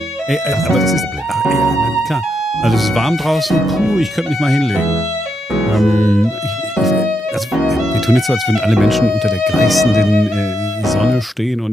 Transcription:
Already playing: C#5
0.19 E5
0.50 D#2
0.56 E2
0.63 F2
0.68 F#2 C#3 F#3 A#3 F#4 F#5
1.21 A#5
1.45 C#2 C#3 F#3 A#3 F#4
1.70 F#2 C#3 F#3 A#3 F#4
2.23 G#5
2.54 G#1
2.60 A1
2.67 A#1
2.72 B1 B2 D#3 F#3 B3 F#4 F#5
3.26 D#5
3.49 F#1 F#2 D#3 F#3 B3 F#4
3.69 D#5
3.73 B1 B2 D#3 F#3 B3 F#4 C#5
4.26 F#5
4.74 E2 E3 G#3 B3 G#4 E5
5.26 C#5
5.49 B1 B2 E3 G#3 B3 G#4
5.74 E2 E3 G#3 B3 G#4 B4
6.27 E5
6.76 F#2 E3 F#3 A#3 C#4 F#4 D#5
7.28 C#5
7.51 C#2 C#3 E3 A#3 C#4 F#4 D#5
7.76 F#2 E3 F#3 A#3 C#4 F#4 E5
8.15 F#5
8.55 E5
8.76 B1 B2 D#3 A#3 B3 F#4 D#5
9.53 F#1 F#2 D#3 A#3 B3 F#4
9.79 B1 B2 D#3 A#3 B3 F#4
10.32 E5
10.83 B1 B2 D#3 B3 C#4 D#4 F#4 D#5

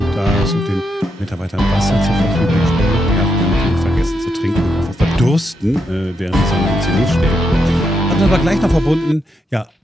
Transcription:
Already playing: G4
0.12 crash
0.27 E1 E2, kick
0.41 kick, crash
0.71 crash
1.00 snare, crash
1.30 crash
1.59 G1 G2 B5, kick, crash
1.75 G5
1.89 E5, crash
2.04 G5
2.18 E5, snare, crash
2.34 E1 E2 B4
2.47 E1 E2 A#4, snare
2.64 A4, floor tom
2.78 E1 E2 B4, kick, crash
2.94 A4
3.08 G1 G2 E4, kick, crash
3.38 snare, crash
3.52 C2 C3, kick
3.66 E1 E2, crash
3.97 kick, crash
4.27 crash
4.55 E1 E2, snare, crash
4.85 crash
5.00 E1 E2, kick
5.16 kick, crash
5.45 crash
5.74 snare, crash
6.04 crash
6.33 G1 G2 B5, kick, crash
6.51 G5
6.64 E5, crash
6.83 G5
6.93 snare, crash
6.99 E5
7.07 E1 E2
7.12 B4
7.23 E1 E2, kick, crash
7.27 A4
7.41 A4
7.51 E1 E2 B4, kick, crash
7.70 A4
7.80 G1 G2 E4, crash
8.11 snare, crash
8.24 C2 C3, kick
8.40 E1 E2, crash
8.70 kick, crash
9.01 crash

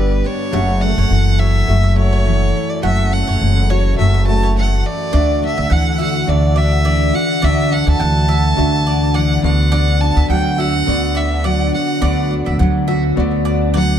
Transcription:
Already playing: G1 G2 G3 B3 D4 G4 B4 D5
0.24 D4 C#5
0.52 F#1 F#2 A3 F#4 E5 F#5
0.81 A3 F#5
0.98 F#1 C#5
1.10 F#1 E3
1.39 F#4 C#5 E5
1.68 F#1 F#2 A3 F#4 E5
1.83 E5
1.96 A3 F#4 C#5 E5
2.13 C#5
2.26 E3
2.55 C#4
2.70 D5
2.82 F#1 F#2 A3 F#4 E5 F#5
3.11 A3 F#5
3.27 F#1 C#5
3.41 F#1 E3
3.70 F#4 C#5
3.98 F#1 F#2 A3 F#4 E5
4.14 E5
4.26 A3 F#4 E5 A5
4.43 C#5
4.57 E3 F#5
4.86 D5
5.12 D2 D3 D4 F#4 D5 E5
5.42 D4 E5
5.58 D2 E5
5.70 D2 E3 F#5
5.98 F#4 E5
6.02 F#5
6.27 D2 D3 D4 F#4 D5 E5
6.56 D4 D5 E5
6.85 E3 D5
7.13 F#4 F#5
7.42 D2 D3 D4 F#4 D5 E5
7.71 D4 F#5
7.87 D2 E5 A5
7.99 D2 E3 F#5
8.28 F#4 E5
8.55 D2 D3 D4 F#4 E5
8.86 D4 D5
9.14 E3 D5 F#5
9.43 D2 D3 B3 F#4 D5 F#5
9.72 D3 D5
10.01 D4 A5
10.16 D2 E5
10.29 D2 F#3 F#5 G5
10.58 F#4 E5 F#5
10.86 D2 D3 B3 F#4 D5
11.15 D4 D5 E5
11.44 F#3 D5 F#5
11.73 F#4 F#5
12.01 D2 D3 B3 F#4 D5
12.31 D4
12.46 D2 E5
12.59 D2 F#3 F#5
12.88 F#4 E5
13.16 D2 D3 B3 F#4 D5
13.45 D4 D5
13.74 F#3 D5 F#5

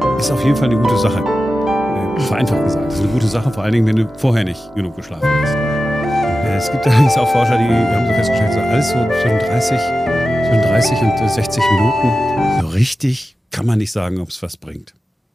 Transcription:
0.01 C2 C5 C6
0.23 D4
0.43 A3
0.65 D4
0.85 G3 B4 B5
1.05 D4
1.26 A3 A4 A5
1.47 D4
1.67 G3 G4 G5
1.89 F3
2.10 G3
2.32 D4
2.48 G1 G3 A#3 D4 E5
2.54 E4
5.21 D2 C5
5.43 A2 D5
5.63 A3
5.82 C4
6.02 F4 G5
6.23 D5 F5
6.44 A4
6.64 C5
6.85 A4 A5
7.06 D5 G5
7.27 C4
7.49 A2
7.68 F1 F2 F5
7.89 C3
8.09 A3 E5
8.28 C4
8.47 F4 F5
8.69 E5
8.88 A4
9.08 C5 D5
9.27 A4 E5
9.47 E5 F5
9.67 C4
9.88 C3
10.06 E1 E2 D5
10.26 B2 E5
10.46 G3
10.65 D4
10.84 F#4 A5
11.03 E5 G5
11.21 G4
11.41 D5
11.59 G4 B5
11.78 E5 A5
11.98 D4
12.17 B2
12.36 G1 G2 G5
12.56 D3

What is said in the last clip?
ist auf jeden Fall eine gute Sache. Äh, vereinfacht gesagt, das ist eine gute Sache, vor allen Dingen, wenn du vorher nicht genug geschlafen hast. Mhm. Äh, es gibt allerdings auch Forscher, die haben so festgestellt, so alles so zwischen 30, zwischen 30 und 60 äh, Minuten, so richtig kann man nicht sagen, ob es was bringt.